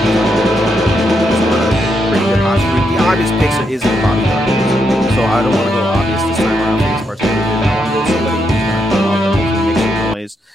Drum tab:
CC |----------------|x---------------|----------------|----------------|
HH |----------------|----o---o---o---|o---o-----------|o-o-o-o-o-o-o-o-|
SD |oooooooooooooooo|----o-------o---|----o---o-ooo-oo|----o-------o---|
BD |--------o-------|o-----o-o-o-----|o-----o-o-------|o-------o-------|

CC |----------------|----------------|
HH |o-o-o-o-o-o-o-o-|o-o-o-o-o-o-o-o-|
SD |----o-------o---|----o-------o---|
BD |o-------o-------|o-------o-------|